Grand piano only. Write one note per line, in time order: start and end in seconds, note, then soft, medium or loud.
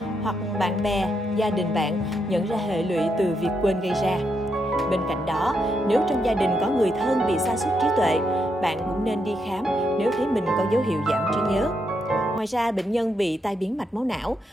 0.03 0.51 G#2 soft
0.54 0.98 B4 soft
0.54 0.98 D#5 soft
0.54 0.98 G#5 soft
1.02 1.46 B4 soft
1.02 1.47 D#5 soft
1.02 1.47 G#5 soft
1.51 1.96 B4 soft
1.51 1.96 D#5 soft
1.51 1.97 G#5 soft
2.00 2.47 D#2 soft
2.49 2.94 B4 soft
2.49 2.94 D#5 soft
2.49 2.94 G#5 soft
2.95 3.42 E4 soft
2.95 3.42 B4 soft
2.95 3.42 D#5 soft
2.95 3.45 E5 medium
2.95 3.42 G#5 soft
3.44 3.88 F#4 soft
3.44 3.88 B4 soft
3.44 3.88 D#5 soft
3.44 3.91 F#5 soft
3.44 3.88 G#5 soft
3.90 4.72 C#2 soft
3.90 4.50 G#4 soft
3.90 4.50 E5 soft
3.90 4.53 G#5 medium
4.52 4.73 C#5 soft
4.52 4.74 C#6 medium
4.72 5.52 G#3 soft
4.72 5.52 C#4 soft
4.72 5.52 E4 soft
4.72 5.31 B4 soft
4.72 5.35 B5 medium
5.34 5.55 A4 soft
5.34 5.56 A5 medium
5.54 6.35 G#3 soft
5.54 6.35 C#4 soft
5.54 6.36 E4 soft
5.54 5.94 G#4 soft
5.54 5.94 E5 soft
5.54 5.96 G#5 soft
5.95 6.35 F#4 soft
5.95 6.38 F#5 medium
6.37 7.18 G#3 soft
6.37 7.18 C#4 soft
6.37 7.18 E4 soft
6.37 6.97 G#4 soft
6.37 6.97 E5 soft
6.37 7.00 G#5 medium
7.00 7.20 A4 soft
7.00 7.21 A5 medium
7.20 8.00 F#2 soft
7.20 7.59 F#4 soft
7.20 7.59 C#5 soft
7.20 7.61 F#5 medium
7.61 7.81 G#4 soft
7.61 7.82 G#5 medium
7.80 9.21 A4 soft
7.80 9.21 F#5 soft
7.80 9.24 A5 medium
8.03 8.81 F#3 soft
8.03 8.81 C#4 soft
8.03 8.81 F#4 soft
8.86 9.63 F#3 soft
8.86 9.63 C#4 soft
8.86 9.63 F#4 soft
9.65 10.44 F#3 soft
9.65 10.44 C#4 soft
9.65 10.44 F#4 soft
9.65 10.04 G#4 soft
9.65 10.04 C#5 soft
9.65 10.06 G#5 medium
10.06 10.44 A4 soft
10.06 10.45 A5 soft
10.46 11.27 G#2 soft
10.46 11.05 C5 soft
10.46 11.04 A5 soft
10.46 11.08 C6 medium
11.06 11.27 E5 medium
11.06 11.28 E6 medium
11.27 12.07 D#3 soft
11.27 12.07 A3 soft
11.27 12.07 F#4 soft
11.27 11.86 D#5 soft
11.27 11.86 C6 soft
11.27 11.89 D#6 medium
11.88 12.09 C#5 soft
11.88 12.10 C#6 medium
12.09 12.38 D#3 soft
12.09 12.38 A3 soft
12.09 12.38 F#4 soft
12.09 12.38 C5 soft
12.09 12.38 A5 soft
12.09 12.38 C6 medium